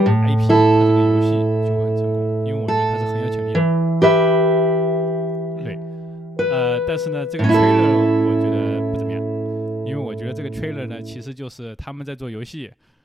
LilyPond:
\new Staff \with { instrumentName = "Steel-string acoustic guitar" } { \time 4/4 \key a \mixolydian \tempo 4 = 63 << { r8 <e' a'>2~ <e' a'>8 a'4 | r8 <g' b' e''>2~ <g' b' e''>8 b'4 | <cis' e' a'>1 | } \\ { a,1 | e1 | a,1 | } >> }